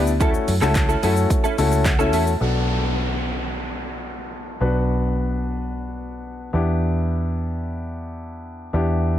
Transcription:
Already playing: fingered electric bass D2, grand piano B3 D4 E4 G4 D5
0.07 muted clean electric guitar stroke, shaker
0.20 grand piano A3 C#4 E4 F#4 A4, clean electric guitar C#4 E4 A4, kick, closed hi-hat, shaker
0.34 muted clean electric guitar stroke, shaker
0.48 fingered electric bass F#2, muted clean electric guitar stroke, open hi-hat, shaker
0.61 fingered electric bass C#2, grand piano A3 C#4 E4 F#4 A4, clean electric guitar C#4 E4 A4, clap, shaker
0.75 kick, clap, closed hi-hat, shaker
0.89 clean electric guitar C#4 E4 A4, shaker
1.02 fingered electric bass F#2, grand piano A3 C#4 E4 F#4 A4, clean electric guitar C#4 E4 A4, open hi-hat, shaker
1.17 shaker
1.30 muted clean electric guitar stroke, kick, closed hi-hat, shaker
1.44 clean electric guitar C#4 E4 A4, shaker
1.58 fingered electric bass C#2, grand piano A3 C#4 E4 F#4 A4 E5, muted clean electric guitar stroke, open hi-hat, shaker
1.72 muted clean electric guitar stroke, shaker
1.85 muted clean electric guitar stroke, kick, clap, closed hi-hat, shaker
1.99 grand piano A3 C#4 E4 F#4 A4, clean electric guitar C#4 E4 A4, shaker
2.13 fingered electric bass E2, clean electric guitar C#4 E4 A4, grand piano A5, open hi-hat, shaker
2.27 shaker
2.40 fingered electric bass B1, grand piano B3 D4 F#4 A4, downlifter
4.60 fingered electric bass B1, grand piano B3 D4 F#4 B4
6.53 fingered electric bass E2, grand piano B3 D4 E4 G4
8.73 fingered electric bass E2, grand piano B3 D4 E4 G4

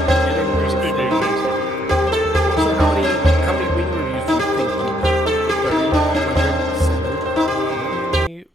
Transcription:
Already playing: tanpura C2 G2 C3
0.08 sitar C4, tabla na, tabla ge
0.30 sitar C5
0.37 tanpura G2
0.54 tabla tin, tabla ge
0.77 sitar C5
0.92 tanpura C3
0.99 tabla na
1.11 sitar D#4
1.21 sitar G4, tabla na
1.45 tanpura C3, tabla tin
1.89 sitar G4, tabla na, tabla ge
2.02 tanpura C2
2.07 sitar C5
2.12 sitar A4, tabla te
2.24 tabla ge
2.35 sitar G4, tabla na, tabla ge
2.56 tanpura G2, sitar D#4, tabla ge
2.79 sitar D4, tabla na, tabla ge
3.01 sitar C4, tabla te
3.12 tanpura C3
3.25 sitar C4, tabla na, tabla ge
3.47 sitar C5
3.68 tanpura C3, tabla tin, tabla ge
3.92 sitar C5
4.14 tabla na
4.23 tanpura C2
4.28 sitar D#4
4.39 sitar G4
4.59 sitar C5, tabla tin
4.76 tanpura G2
4.81 tabla na
5.03 sitar G4, tabla na, tabla ge
5.26 sitar A4, tabla te
5.31 tanpura C3
5.47 sitar G4, tabla te
5.58 tabla te
5.70 sitar D#4, tabla ke
5.81 tabla te
5.85 tanpura C3
5.92 sitar D4, tabla na, tabla ge
6.14 sitar C4, tabla te
6.35 sitar C4, tabla na, tabla ge
6.41 tanpura C2
6.59 sitar C5
6.80 tabla tin, tabla ge
6.95 tanpura G2
7.04 sitar C5
7.25 sitar C5, tabla na
7.36 sitar D#4
7.48 tanpura C3, sitar G4
7.70 sitar C5, tabla tin
7.92 sitar C5
8.01 tanpura C3
8.13 sitar G4, tabla na, tabla ge

